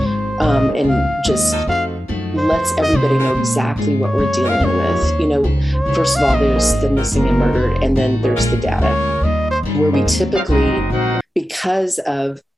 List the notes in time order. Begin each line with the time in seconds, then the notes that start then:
0.00 G#1 G#2 F#3 C4 F4
0.06 C5
0.42 A#1 G#2 F#3 C4 F4
0.47 D#5
0.69 A#3 D#4 G#4 C5, muted upright bass stroke
0.82 C#2 G#2 F#3 C4 F4
0.89 F5
1.11 muted upright bass stroke
1.25 D#2 G#2 F#3 C4 F4
1.29 D#5
1.52 F#3 D#4 F4 A4
1.67 F2 F3 A3 C4 D#4 F#4 A4 F5
2.08 F#2 F3 A3 D#4 F#4
2.38 C5
2.50 F2 F3 A3 D#4 F#4
2.79 C4 D#4 F#4 A4 D#5
2.93 C3 F3 A3 D#4 F#4 C5
3.18 G#3 C#4 F4 A#4
3.34 A#2 G#3 C#4 F4
3.76 G#2 A#2 G#3 C#4 F4
4.05 C#5
4.18 F#2 A#2 G#3 C#4 F4
4.44 G#3 C#4 F4 A#4
4.49 F5
4.60 F2 A#2 G#3 C#4 F4
4.65 C#5
4.88 F3 A#3 D#4 G4
5.02 D#2 D#3 C#4 G4 C5
5.44 C#2 D#3 C#4 G4 C5
5.74 C#5
5.86 C2 D#3 C#4 G4 C5
6.16 F5
6.28 A#1 D#3 C#4 G4 C5
6.34 D#5
6.56 A#3 D#4 G#4 C5
6.70 G#1 G#2 F#3 C4 F4
6.96 F#3 C4 F4 A#4
7.12 F#1 G#2 F#3 C4 F4
7.16 A#4
7.40 C4 D#4 F#4 A4
7.53 F1 F3 A3 D#4 F#4
7.60 C5
7.85 A4
7.96 A1 F3 A3 D#4 F#4
8.23 A#3 D#4 G#4 C#5
8.37 A#1 A#2 G#3 C#4 F4 A#4
8.51 G#1
8.66 F1
8.79 D2 A#2 G#3 C#4 F4
8.83 C#5
9.21 D#2 D#3 G3 C#4 F4 D#5
9.51 C5
9.63 G2 D#3 G3 C#4 F4
9.93 A#3 D#4 G#4 C5
10.06 D#2 G#2 F#3 C4 F4
10.34 F#3 C4 D#4 F4 A#4 C5 F5, muted upright bass stroke
10.48 C2 G#2 F#3 C4 D#4 F#4 A#4 D#5
10.52 F4
10.63 G#1
10.77 F#1
10.90 A#1 G#2 F#3 C4 D#4 F#4 A#4 C5 F#5
10.94 F4
11.16 F#3 C4 F4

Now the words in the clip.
um, and just lets everybody know exactly what we're dealing with. You know, first of all, there's the missing and murdered, and then there's the data, where we typically, because of